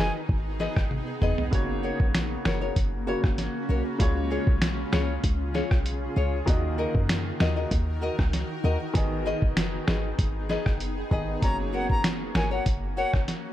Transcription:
Already playing: D#3 B3 D#4 G#4 D#5
0.00 F#1 B4 D#5 G#5
0.29 G#1, kick
0.59 G#4 B4 D#5, snare
0.76 G#1, kick, cross-stick
0.91 high tom
1.07 muted nylon-string guitar stroke
1.21 F1 G#4 B4 D#5, mid tom
1.38 floor tom
1.51 F#1 C#3 A#3 C#4 F#4 C#5, kick, closed hi-hat
1.83 F#4 A#4 C#5
2.00 A#1, kick
2.15 finger snap, snare, closed hi-hat
2.45 F#1 F#4 A#4 C#5, finger snap, snare
2.61 F#4 A#4 C#5
2.76 F#1, kick, closed hi-hat
3.07 C#3 A#3 F#4 A#4 C#5
3.23 G#1, muted nylon-string guitar stroke, kick, cross-stick
3.38 snare, closed hi-hat
3.69 B1 F#4 A#4 C#5
3.85 muted nylon-string guitar stroke
3.98 C#2 C#3 G#3 F4 G#4 C#5, kick, closed hi-hat
4.30 F4 G#4 C#5
4.47 B1, kick
4.62 finger snap, snare, closed hi-hat
4.92 C#2 F4 G#4 C#5, finger snap, snare
5.24 C#2, kick, closed hi-hat
5.54 F4 G#4 C#5, snare
5.71 B1, kick, cross-stick
5.86 closed hi-hat
6.16 C#2 F4 G#4 C#5
6.46 D#2 D#3 A#3 D#4 F#4 A#4 D#5, kick, closed hi-hat
6.78 F#4 A#4 D#5
6.95 F#2, kick
7.09 finger snap, snare, closed hi-hat
7.40 D#2 F#4 A#4 D#5, finger snap, snare
7.56 F#4 A#4 D#5
7.71 D#2, kick, closed hi-hat
8.02 F#4 A#4 D#5
8.18 C#2, muted nylon-string guitar stroke, kick, cross-stick
8.33 snare, closed hi-hat
8.64 D#2 F#4 A#4 D#5
8.80 muted nylon-string guitar stroke
8.93 G#1 D#3 B3 G#4 D#5, kick, closed hi-hat
9.26 G#4 B4 D#5
9.42 F#1, kick
9.57 finger snap, snare, closed hi-hat
9.87 G#1 G#4 B4 D#5, finger snap, snare
10.19 G#1, kick, closed hi-hat
10.49 G#4 B4 D#5, snare
10.66 F#1, kick, cross-stick
10.80 closed hi-hat
11.11 G#1 D#3 B3 G#4 B4 D#5, kick
11.41 F#1 F#3 A#3 C#4 F#4 A#4 C#5 A#5, kick, closed hi-hat
11.73 F#4 A#4 C#5 F#5
11.90 A#5, kick
12.04 finger snap, snare, closed hi-hat
12.35 G#1 F#4 A#4 C#5 G#5, finger snap, snare
12.51 F#4 A#4 C#5 F#5
12.66 F#1, kick, closed hi-hat
12.97 F#4 A#4 C#5 F#5
13.13 F#1, kick, cross-stick
13.28 snare, closed hi-hat

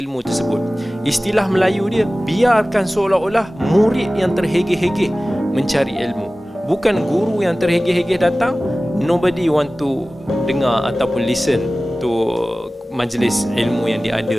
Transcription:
0.25 A#2 F3 A3
0.29 C4 D4
1.51 A#2 F3 A3
1.56 C4 F4
1.93 C2 E3 G3
1.98 B3 D4
3.60 C#2 F3 G#3
3.64 C4 D#4
4.25 C#2 F3 G#3 C4
4.30 F4
4.84 C#2 F3 G#3 A#5
4.88 C4 F4
5.12 G#5
5.26 G#2 G3 A#3 G#5
5.30 C4 D4
5.38 D#4
5.96 F5
6.15 D#5
6.55 D5
6.94 A#2 F3 A3 C4 D5
6.99 D4
7.62 C5
7.80 D5
8.19 A#2 F3 A3 C5
8.23 C4 F4
8.61 C2 E3 G3
8.65 B2 D4
10.27 C#2 F3 G#3 C#5
10.31 C3 D#4
10.95 C5
11.12 C#5
11.52 C#2 F3 G#3 A#4
11.57 C4 F4
13.18 G#2 G3 A#3
13.22 C4 D#4
13.62 A#2 F3 A3 D5
13.67 C4 D4
14.28 C5

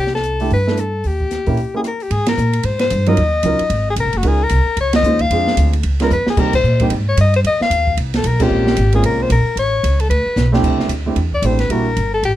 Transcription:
Already playing: C2
0.00 G4
0.07 snare
0.15 A4, snare
0.23 closed hi-hat
0.40 A3 D4 E4 G4, open hi-hat
0.50 G2 B4, open hi-hat
0.67 A3 D4 E4 A4, snare
0.77 A4, cross-stick, closed hi-hat
1.04 D#2 G4, open hi-hat
1.21 kick
1.31 snare, closed hi-hat
1.46 A#2 A#3 C#4 E4 G4, kick, open hi-hat
1.57 open hi-hat
1.74 A#3 C#4 E4 G4 G#4
1.84 A#4, cross-stick, closed hi-hat
2.00 G4, open hi-hat
2.11 G#2 G#4, ride
2.26 A#4, snare, ride
2.37 A#2, hi-hat pedal
2.53 ride
2.63 G#2 C5, ride
2.79 C5, snare, ride
2.90 G2, hi-hat pedal, ride
3.06 F#3 C#4 D#4 F4 A#4 D#5, ride
3.17 D#2, ride
3.43 C#2 F#3 C#4 D#4 F4 A#4, hi-hat pedal, ride
3.59 muted upright bass stroke, ride
3.70 G#1, ride
3.90 G#4
3.96 C2, hi-hat pedal, ride
4.00 A#4
4.05 G#1
4.13 F#1, ride
4.17 F#4
4.23 C#2 G#3 C#4 D#4 F4 A#4, ride
4.28 G#4
4.44 A#4
4.49 C2, hi-hat pedal, ride
4.66 muted upright bass stroke
4.76 C#2, ride
4.81 C#5
4.93 D#5, snare, ride
5.03 D#2 G#3 C#4 D#4 F4 C5, hi-hat pedal
5.19 F5, kick, ride
5.30 F2 G#3 C4 D4 F4 G#4, ride
5.47 snare
5.57 D2, hi-hat pedal, ride
5.73 ride
5.83 C#2, ride
6.00 G#3 B3 C#4 F4 A#4, snare, ride
6.10 F2 B4, hi-hat pedal
6.27 G#4, muted upright bass stroke, snare
6.37 C3 G3 A#3 C4 D#4 G4 A#4, kick, crash
6.53 C5, kick, crash
6.63 A#2, hi-hat pedal
6.80 G3 A#3 C4 D#4 G4, kick, ride
6.90 G#2, ride
7.09 C#5
7.17 G2 D#5, hi-hat pedal, ride
7.34 C5, ride
7.44 F2 D#5, ride
7.60 F5, muted upright bass stroke, snare
7.70 D#2, hi-hat pedal, ride
7.87 kick
7.97 C2, ride
8.14 A4, snare, ride
8.24 B1 A#4, hi-hat pedal, ride
8.40 G#3 A#3 C4 C#4 F4 G4, kick, crash
8.50 A#1
8.67 snare
8.77 G#1, hi-hat pedal, ride
8.93 G#3 A#3 C4 C#4 F4 G#4, ride
9.03 C2 A#4, ride
9.23 C5
9.30 A#1 A#4, hi-hat pedal, ride
9.45 muted upright bass stroke
9.56 A1 C#5, ride
9.83 C#2, hi-hat pedal, ride
10.00 A4, ride
10.09 D2 B4, ride
10.26 muted upright bass stroke
10.36 B1, snare, hi-hat pedal
10.52 A3 C4 D4 E4 G4, snare
10.63 C2, kick, crash
10.80 snare
10.88 D2, hi-hat pedal, ride
11.06 A3 C4 D4 E4 G4
11.16 E2, ride
11.33 D5, kick
11.42 A1 A3 C4 D4 E4 G4 C5, hi-hat pedal, ride
11.59 B4, snare, ride
11.69 A#1 G3 A#3 D4 E4 F#4 A#4, ride
11.97 G1, hi-hat pedal, ride
12.14 A4
12.23 A1 G4, ride

